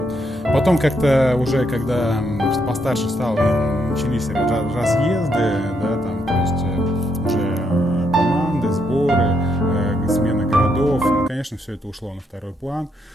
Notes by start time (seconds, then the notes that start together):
Already playing: D2 A2 A3 D4 F4 C5 D5
0.45 D2 E5
0.97 A3
1.47 C#4 G4
1.95 A2
2.40 C#4 G4 G5
2.92 A3
3.37 D2 D5
3.90 A3
4.35 D4 F4 F5
4.83 A2 E5
5.32 D4 F4 F5
5.83 A3
6.28 F1 G5
6.78 A3
7.25 D4 F4
7.70 F2
8.14 D4 F4 A5
8.63 A3
9.09 F1 F5
9.61 A3
10.08 C4 D#4
10.53 C2 D6
11.02 C4 D#4 C6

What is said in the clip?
Вот. Потом как-то уже, когда постарше стал, и начались разъезды, да, там, то есть э, уже э, команды, сборы, э, смена городов, ну, конечно, все это ушло на второй план.